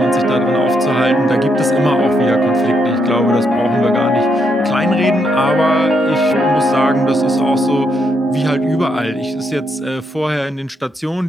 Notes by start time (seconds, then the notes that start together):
Already playing: C#3 G#3 C4
0.01 F4
0.24 G#3
0.46 C4
0.67 F4
0.89 C4
1.11 C#3
1.33 G#3
1.55 C4
1.77 F4
1.99 G#3
2.20 C4
2.42 F4
2.64 C4
2.86 A#2
3.07 G#3
3.29 C#4
3.51 F4
3.73 G#3
3.94 C#4
4.16 F4
4.38 C#4
4.59 G#2
4.81 C4
5.03 D#4
5.25 A#4
5.47 C4
5.69 D#4
5.90 A#4
6.12 D#4
6.31 C#3 G#3
6.36 C4 F4
6.40 G#4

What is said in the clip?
und sich darin aufzuhalten. Da gibt es immer auch wieder Konflikte. Ich glaube, das brauchen wir gar nicht kleinreden. Aber ich muss sagen, das ist auch so, wie halt überall. Ich ist jetzt äh, vorher in den Stationen,